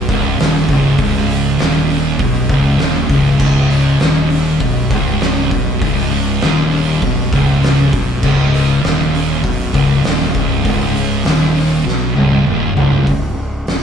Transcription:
0.08 0.37 C#1 medium
0.08 0.38 C#2 loud
0.08 kick loud
0.08 open hi-hat medium
0.39 0.67 D#1 medium
0.39 0.68 D#2 loud
0.39 snare loud
0.39 open hi-hat medium
0.55 snare soft
0.68 0.97 C#1 loud
0.68 0.97 C#2 loud
0.68 kick loud
0.68 open hi-hat medium
0.98 1.55 C#1 medium
0.98 1.58 C#2 loud
0.98 kick loud
0.98 open hi-hat medium
1.15 snare soft
1.29 open hi-hat medium
1.59 2.16 D#1 medium
1.59 2.18 D#2 loud
1.59 snare loud
1.59 open hi-hat medium
1.90 open hi-hat medium
2.19 2.48 B1 loud
2.19 2.49 B2 loud
2.19 kick loud
2.19 open hi-hat medium
2.49 2.78 C#1 loud
2.49 2.79 C#2 loud
2.49 kick loud
2.49 open hi-hat medium
2.79 3.09 D#1 medium
2.79 3.09 D#2 loud
2.79 snare loud
2.79 open hi-hat medium
3.09 3.38 C#1 medium
3.09 3.38 C#2 loud
3.09 kick loud
3.09 open hi-hat medium
3.39 3.96 C#1 loud
3.39 3.99 C#2 loud
3.39 kick loud
3.39 crash loud
3.71 open hi-hat medium
4.00 4.57 D#1 medium
4.00 4.59 D#2 loud
4.00 snare loud
4.00 open hi-hat medium
4.30 open hi-hat medium
4.60 4.89 B1 medium
4.60 4.90 B2 loud
4.60 kick loud
4.60 open hi-hat medium
4.90 5.47 C#1 loud
4.90 5.50 C#2 medium
4.90 kick loud
4.90 open hi-hat medium
5.21 snare loud
5.21 open hi-hat medium
5.51 5.79 B1 medium
5.51 5.80 B2 loud
5.51 kick loud
5.51 open hi-hat medium
5.81 6.38 C#1 medium
5.81 6.41 C#2 loud
5.81 kick loud
5.81 open hi-hat medium
5.98 snare soft
6.12 open hi-hat medium
6.41 6.98 D#1 loud
6.41 7.01 D#2 loud
6.41 snare loud
6.41 open hi-hat medium
6.72 open hi-hat medium
7.02 7.30 B1 loud
7.02 7.31 B2 loud
7.02 kick medium
7.02 open hi-hat medium
7.32 7.89 C#1 loud
7.32 7.91 C#2 medium
7.32 kick loud
7.32 open hi-hat medium
7.63 snare loud
7.63 open hi-hat medium
7.92 8.21 B1 medium
7.92 8.22 B2 loud
7.92 kick loud
7.92 open hi-hat medium
8.22 8.80 C#1 loud
8.22 8.81 C#2 loud
8.22 kick loud
8.22 crash loud
8.54 open hi-hat medium
8.82 9.40 D#1 loud
8.82 9.42 D#2 loud
8.82 snare loud
8.82 open hi-hat medium
9.15 open hi-hat medium
9.43 9.72 B1 loud
9.43 9.73 B2 loud
9.43 kick loud
9.43 open hi-hat medium
9.74 10.02 C#1 medium
9.74 10.03 C#2 medium
9.74 kick loud
9.74 open hi-hat medium
10.04 10.33 D#1 loud
10.04 10.33 D#2 loud
10.04 snare loud
10.04 open hi-hat medium
10.22 snare soft
10.34 10.63 C#1 medium
10.34 10.63 C#2 loud
10.34 kick loud
10.34 open hi-hat medium
10.64 11.21 C#1 loud
10.64 11.24 C#2 loud
10.64 kick loud
10.64 open hi-hat medium
10.95 open hi-hat medium
11.25 11.82 D#1 medium
11.25 11.85 D#2 loud
11.25 snare loud
11.25 open hi-hat medium
11.56 open hi-hat medium
11.85 12.15 B1 loud
11.85 12.15 B2 loud
11.85 snare medium
12.15 12.45 C#1 medium
12.15 12.45 C#2 medium
12.15 high tom medium
12.31 high tom medium
12.46 12.75 D#1 medium
12.46 12.75 D#2 loud
12.46 mid tom medium
12.75 13.06 C#1 medium
12.75 13.06 C#2 loud
12.75 floor tom loud
12.92 floor tom medium
13.07 13.64 C#1 medium
13.07 kick loud
13.07 open hi-hat medium
13.67 13.82 D#1 medium
13.67 snare loud
13.67 open hi-hat soft

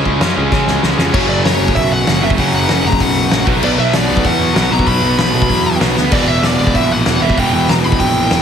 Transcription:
0.00 0.19 C#3 loud
0.00 0.19 G#3 loud
0.00 0.20 C#4 loud
0.06 0.16 C#2 medium
0.06 kick medium
0.20 0.32 F#2 medium
0.20 0.36 C#3 medium
0.20 0.36 G#3 medium
0.20 0.35 C#4 medium
0.20 snare loud
0.20 crash medium
0.36 0.47 C#2 medium
0.36 0.50 C#3 medium
0.36 0.50 G#3 medium
0.36 0.51 C#4 loud
0.52 0.81 C#3 medium
0.52 0.62 C#3 medium
0.52 0.82 G#3 loud
0.52 0.82 C#4 loud
0.52 kick loud
0.52 snare medium
0.67 0.78 C#2 medium
0.67 snare medium
0.82 0.93 C#2 loud
0.82 0.98 C#3 medium
0.82 0.98 G#3 medium
0.82 0.97 C#4 medium
0.82 snare medium
0.98 1.09 F2 medium
0.98 1.13 C#3 medium
0.98 1.13 G#3 medium
0.98 1.13 C#4 medium
0.98 snare medium
1.13 1.27 F#1 medium
1.13 2.21 F#2 medium
1.13 2.22 C#3 loud
1.13 2.21 F#3 loud
1.13 1.29 C#5 medium
1.13 kick loud
1.13 crash loud
1.29 1.42 F#1 medium
1.29 1.44 D5 medium
1.44 1.58 F#1 medium
1.44 1.74 C#5 medium
1.44 snare loud
1.44 open hi-hat medium
1.60 1.73 F#1 loud
1.68 kick medium
1.75 2.02 B1 loud
1.75 1.92 E5 loud
1.75 kick medium
1.75 open hi-hat medium
1.92 2.21 F#5 loud
2.07 2.20 F#1 loud
2.07 snare loud
2.07 open hi-hat medium
2.22 2.36 F#1 loud
2.22 2.35 F#2 medium
2.22 2.37 C#3 medium
2.22 2.38 F#3 medium
2.22 2.29 E5 medium
2.30 kick loud
2.37 2.51 F#1 loud
2.37 3.45 F#2 loud
2.37 3.46 C#3 loud
2.37 3.47 F#3 loud
2.37 2.54 F#5 loud
2.37 kick loud
2.37 open hi-hat medium
2.53 2.67 F#1 medium
2.53 2.87 F#5 loud
2.69 2.82 F#1 medium
2.69 snare loud
2.69 open hi-hat medium
2.85 2.98 F#1 loud
2.85 3.02 A#5 medium
2.92 kick medium
3.00 3.26 B1 loud
3.00 3.44 F#5 loud
3.00 kick loud
3.00 open hi-hat medium
3.31 3.44 A#1 loud
3.31 snare loud
3.31 open hi-hat medium
3.46 3.60 B1 loud
3.46 4.53 B2 loud
3.46 4.54 F#3 loud
3.46 4.56 B3 loud
3.46 kick loud
3.63 3.76 B1 loud
3.63 3.69 D5 loud
3.63 crash loud
3.79 3.91 B1 medium
3.79 3.95 E5 loud
3.93 4.07 B1 medium
3.93 4.26 D5 medium
3.93 snare loud
3.93 open hi-hat medium
4.10 4.23 B1 loud
4.17 kick medium
4.25 4.51 E2 loud
4.25 4.55 F#5 loud
4.25 kick loud
4.25 open hi-hat medium
4.54 4.69 B1 loud
4.54 4.68 B2 medium
4.54 4.69 F#3 medium
4.54 4.71 B3 medium
4.54 4.72 F#5 loud
4.54 snare loud
4.54 open hi-hat medium
4.69 4.85 B1 loud
4.69 5.79 B2 loud
4.69 5.79 F#3 loud
4.69 5.82 B3 loud
4.69 4.87 A#5 medium
4.79 kick medium
4.87 5.00 B1 loud
4.87 5.16 B5 loud
4.87 kick loud
4.87 open hi-hat medium
5.03 5.16 B1 medium
5.18 5.31 B1 medium
5.18 5.77 B5 medium
5.18 snare loud
5.18 open hi-hat medium
5.34 5.47 B1 loud
5.42 kick medium
5.50 5.76 E2 medium
5.50 kick medium
5.50 open hi-hat medium
5.80 5.94 B1 loud
5.80 5.95 B2 medium
5.80 5.96 F#3 medium
5.80 8.42 B3 medium
5.80 snare loud
5.80 open hi-hat medium
5.97 6.10 D2 medium
5.97 snare medium
6.11 6.25 E1 loud
6.11 7.20 E2 medium
6.11 7.21 B2 medium
6.11 7.19 E3 loud
6.11 6.28 D5 medium
6.11 kick loud
6.11 open hi-hat medium
6.11 crash loud
6.28 6.41 E1 medium
6.28 6.45 E5 loud
6.43 6.57 E1 medium
6.43 6.75 D5 medium
6.43 snare loud
6.43 open hi-hat medium
6.59 6.72 E1 loud
6.67 kick medium
6.75 7.01 A#1 medium
6.75 6.92 E5 loud
6.75 kick medium
6.75 open hi-hat medium
6.92 7.22 F#5 loud
7.06 7.19 E1 loud
7.06 snare loud
7.06 open hi-hat medium
7.21 7.34 E1 loud
7.21 7.34 E2 medium
7.21 7.36 B2 medium
7.21 7.36 E3 medium
7.21 7.38 E5 medium
7.30 kick medium
7.36 7.50 E1 loud
7.36 8.42 E2 loud
7.36 8.42 B2 loud
7.36 8.42 E3 loud
7.36 7.52 G5 loud
7.36 kick loud
7.36 open hi-hat medium
7.53 7.66 E1 medium
7.53 7.69 G5 loud
7.69 7.81 E1 medium
7.69 7.74 A#5 medium
7.69 snare loud
7.69 open hi-hat medium
7.84 7.97 E1 medium
7.84 8.00 B5 medium
7.92 kick loud
7.99 8.26 A#1 loud
7.99 8.42 G5 loud
7.99 kick loud
7.99 open hi-hat medium
8.31 8.42 E1 loud
8.31 snare loud
8.31 open hi-hat medium

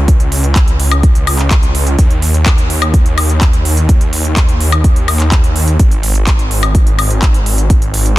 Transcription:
0.00 1.96 C#2 medium
0.08 kick loud
0.08 closed hi-hat medium
0.20 closed hi-hat soft
0.32 open hi-hat loud
0.44 closed hi-hat soft
0.56 kick loud
0.56 clap loud
0.56 closed hi-hat medium
0.68 closed hi-hat soft
0.80 open hi-hat loud
0.92 closed hi-hat soft
0.92 high woodblock medium
1.03 kick loud
1.03 closed hi-hat medium
1.15 closed hi-hat soft
1.27 open hi-hat loud
1.27 high woodblock medium
1.39 clap soft
1.39 closed hi-hat soft
1.51 kick loud
1.51 clap loud
1.51 closed hi-hat medium
1.63 closed hi-hat soft
1.75 open hi-hat loud
1.87 closed hi-hat soft
1.99 kick loud
1.99 closed hi-hat loud
2.11 closed hi-hat soft
2.22 open hi-hat loud
2.34 closed hi-hat soft
2.46 kick loud
2.46 clap loud
2.46 closed hi-hat medium
2.58 closed hi-hat soft
2.70 open hi-hat medium
2.82 closed hi-hat soft
2.82 high woodblock medium
2.94 kick loud
2.94 closed hi-hat medium
3.06 closed hi-hat soft
3.18 open hi-hat loud
3.18 high woodblock medium
3.30 closed hi-hat soft
3.41 kick loud
3.41 clap loud
3.41 closed hi-hat medium
3.53 closed hi-hat soft
3.65 open hi-hat loud
3.77 closed hi-hat soft
3.89 kick loud
3.89 closed hi-hat loud
4.01 closed hi-hat soft
4.13 open hi-hat loud
4.25 closed hi-hat soft
4.37 kick loud
4.37 clap loud
4.37 closed hi-hat medium
4.49 closed hi-hat soft
4.61 open hi-hat medium
4.72 closed hi-hat soft
4.72 high woodblock medium
4.84 kick loud
4.84 closed hi-hat loud
4.96 closed hi-hat soft
5.08 open hi-hat loud
5.08 high woodblock medium
5.20 clap soft
5.20 closed hi-hat soft
5.32 kick loud
5.32 clap loud
5.32 closed hi-hat medium
5.44 closed hi-hat soft
5.56 open hi-hat medium
5.68 closed hi-hat soft
5.80 8.18 G#1 medium
5.80 kick loud
5.80 closed hi-hat loud
5.91 closed hi-hat soft
6.03 open hi-hat loud
6.15 closed hi-hat soft
6.27 kick loud
6.27 clap loud
6.27 closed hi-hat medium
6.39 closed hi-hat soft
6.51 open hi-hat medium
6.63 closed hi-hat soft
6.63 high woodblock medium
6.75 kick loud
6.75 closed hi-hat loud
6.87 closed hi-hat soft
6.99 open hi-hat loud
6.99 high woodblock medium
7.10 closed hi-hat soft
7.22 kick loud
7.22 clap loud
7.22 closed hi-hat medium
7.34 closed hi-hat soft
7.46 open hi-hat medium
7.58 closed hi-hat soft
7.70 kick loud
7.70 closed hi-hat loud
7.82 closed hi-hat soft
7.94 open hi-hat loud
8.06 closed hi-hat soft

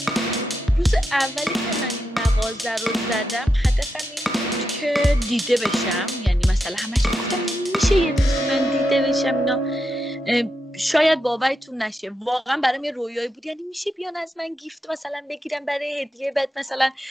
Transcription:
0.00 7.82 C#4 medium
0.00 7.83 C#5 medium
0.00 7.83 D#5 medium
0.00 7.83 E5 medium
0.07 cross-stick medium
0.16 snare loud
0.16 closed hi-hat medium
0.33 closed hi-hat medium
0.51 closed hi-hat medium
0.68 kick medium
0.85 kick loud
0.85 closed hi-hat medium
1.03 closed hi-hat medium
1.20 closed hi-hat medium
1.38 closed hi-hat medium
1.47 cross-stick medium
1.55 snare loud
1.55 closed hi-hat medium
1.72 snare soft
1.72 closed hi-hat medium
1.76 closed hi-hat soft
1.79 closed hi-hat soft
1.90 closed hi-hat medium
2.17 cross-stick medium
2.25 kick loud
2.25 closed hi-hat medium
2.42 closed hi-hat medium
2.60 closed hi-hat medium
2.77 closed hi-hat medium
2.86 cross-stick medium
2.95 snare loud
2.95 closed hi-hat medium
3.12 closed hi-hat medium
3.30 closed hi-hat medium
3.47 kick medium
3.65 kick loud
3.65 closed hi-hat medium
3.82 closed hi-hat medium
3.99 closed hi-hat medium
4.17 closed hi-hat medium
4.26 cross-stick medium
4.34 snare loud
4.34 closed hi-hat medium
4.52 snare soft
4.52 closed hi-hat medium
4.69 closed hi-hat medium
4.96 cross-stick medium
5.04 kick loud
5.04 closed hi-hat medium
5.22 closed hi-hat medium
5.39 closed hi-hat medium
5.57 closed hi-hat medium
5.65 cross-stick medium
5.74 snare loud
5.74 closed hi-hat medium
5.91 closed hi-hat medium
6.08 closed hi-hat medium
6.26 kick medium
6.43 kick loud
6.43 closed hi-hat medium
6.61 closed hi-hat medium
6.78 closed hi-hat medium
6.96 kick medium
6.96 closed hi-hat medium
7.05 cross-stick medium
7.07 cross-stick medium
7.10 cross-stick soft
7.13 cross-stick soft
7.13 snare loud
7.13 closed hi-hat medium
7.16 cross-stick soft
7.19 cross-stick soft
7.30 snare soft
7.30 closed hi-hat medium
7.48 closed hi-hat medium
7.65 closed hi-hat soft
7.75 cross-stick medium
7.83 11.38 C#4 medium
7.83 kick loud
7.83 snare medium
7.88 11.38 C#5 medium
7.93 11.38 D#5 medium
7.99 11.38 E5 medium
8.18 kick loud
8.18 crash medium

